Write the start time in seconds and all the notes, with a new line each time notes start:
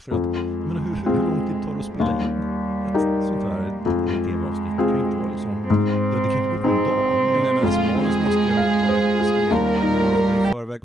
0.11 F2 G#3
1.06 C4 F4 G#4
2.00 D#2 G3
2.94 D#4 G4 A#4
3.85 F2 G#3
4.78 C4 F4 G#4
5.69 G#2 C4
6.64 C4 D#4 G#4
7.62 F2 G#3 C4 F4 F5
7.95 C4
8.10 G#4
8.26 G#4
8.57 F5
8.89 C5
9.20 G#4
9.49 D#2 G3 A#3 G4 A#4 D#5
9.81 D#4
10.13 A#4
10.44 G4 G5